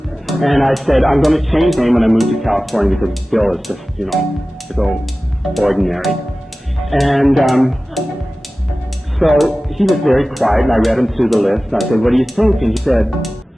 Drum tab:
HH |-x-x-x-x|-x-x-x-x|-x-x-x-x|-x-x-x-x|
BD |o-o-o-o-|o-o-o-o-|o-o-o-o-|o-o-o-o-|

HH |-x-x-x-x|-x-x-x-x|-x-x-x-x|
BD |o-o-o-o-|o-o-o-o-|o-o-o-o-|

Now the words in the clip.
And I said, I'm going to change name when I move to California because Bill is just, you know, so ordinary. And um, so he was very quiet, and I read him through the list. And I said, What do you think? And he said,